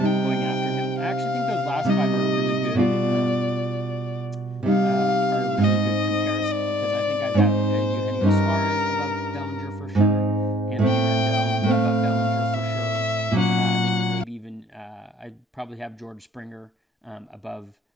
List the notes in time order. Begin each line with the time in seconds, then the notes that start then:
Already playing: C3
0.00 G3 D#4
0.06 G5
0.99 F5
1.85 C3 G3
1.89 D#4 D#5
2.75 B2 G3
2.79 F4 D5
4.63 C3 G3
4.67 D#4 F5
5.58 G#2 C4
5.62 D#4 D#5
6.51 D5
7.34 G#2 C4
7.38 D#4 C5
8.21 G2 C#4
8.26 D#4 A#4
9.95 G#2 C4
10.00 D#4
10.79 A2 A3
10.84 C4
10.88 G5
11.63 A2 A3
11.68 C4 F5
12.54 E5
13.32 A#2 F#3
13.37 C#4 F#5